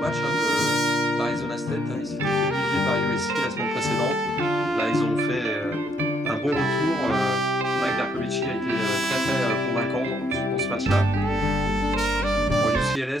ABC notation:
X:1
M:4/4
L:1/16
Q:"Swing 16ths" 1/4=111
K:Gdor
V:1 name="Clean electric guitar"
z16 | A2 G4 z2 c2 B z3 A z | A2 z c2 z d z d2 c z d z d z | A2 G4 z2 c2 A z3 G z |
G2 z c2 z d z d2 c z d z d z | A2 G4 z2 c2 B z3 A z |]
V:2 name="Trumpet"
B12- B2 z2 | G2 B6 B2 A6 | F6 z8 z2 | E4 G4 G4 z2 E2- |
E12- E2 z2 | G2 A6 B2 d2 d2 c2 |]
V:3 name="Steel-string acoustic guitar"
[B,,D,F,B,DB]2 [F,B,D] [F,B,DB] [B,,D,F,B,DB]4- [B,,D,F,B,DB] [F,B,DB] [F,B,DB]2 [B,,D,F,B,DB]2 [F,B,DB] [F,B,DB] | [G,,D,G,B,GA]2 A [G,B,GA] [G,,D,G,B,G]3 [G,B,GA]2 [G,B,GA] [G,B,GA]2 [G,,D,G,B,GA]2 [G,B,GA] [G,B,GA] | [D,F,DFA]2 [F,DFA] [DFA] [D,F,DFA]3 [DFA]2 [DFA] [F,DFA] [DFA] [D,F,DFA]2 [F,DFA] [DFA] | [C,G,CEG]2 [G,CEG] [CEG] [C,G,CEG]4- [C,G,CEG] [CEG] [G,CEG]2 [C,G,CEG]2 [G,CEG] [CEG] |
[C,G,CEG]2 [G,CEG] [CEG] [C,G,CEG]4- [C,G,CEG] [CEG] [G,CEG] [CEG] [C,G,CEG]2 [G,CEG] [CEG] | [G,,D,G,B,DA]2 [G,B,DA] [G,B,DA] [G,,D,G,B,DA]2 [G,B,DA] [G,B,DA]3 [G,B,DA] [G,B,DA] [G,,D,G,B,DA] [G,B,A] [G,B,DA]2 |]
V:4 name="Upright bass" clef=bass
z16 | z16 | z16 | z16 |
z16 | G,,,12 B,,,2 C,,2 |]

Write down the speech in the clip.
match hein, d'Arizona State. Hein. il s'était fait humilier par USC la semaine précédente. Là, ils ont fait un bon retour. Mike Darkovici a été euh, très très euh, convaincant dans, ce match-là. Pour UCLA,